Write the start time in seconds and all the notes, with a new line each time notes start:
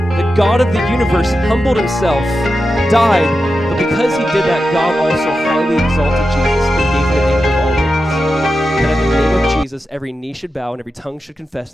Already playing: F2 F4 G#4
0.10 C4
0.43 G#3 A#4
0.76 C2 F4 G#4
1.09 C4
1.43 G#3
1.76 A#1 A#2 F3 G#4 A#4 G#5 A#5
2.11 C#4
2.44 G#3 G#4 F5
2.77 F2 C#4 G#4 C#5
3.11 A#3 C#4 C5
3.44 G#3 C#4
3.78 D#3 A#3 A#4 G5 D#6
4.11 C#4 D#4
4.27 D#4
4.44 A#3 G4
4.77 D#4 G4
5.10 A#3 D#4 C5
5.19 A#4
5.27 G#4
5.37 A#4
5.44 A#3 D#4 C#5
5.77 F1 F2 F3 G#4 C5 F5 C6
6.11 G#3 C4
6.44 C4 G#4 A#4
6.77 C2 F3 G#4 C5
7.10 G#3 C4
7.44 G#4 C5
7.77 D#2 D#3 G4 A#4 D#5 C#6
8.10 A#3 C#4
8.44 C#4 G4
8.77 A#1 A#3 G4
9.11 A#3 C#4
9.44 G4 A#4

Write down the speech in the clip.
The God of the universe humbled himself, died, but because he did that, God also highly exalted Jesus and gave him the name above all names that at the name of Jesus, every knee should bow and every tongue should confess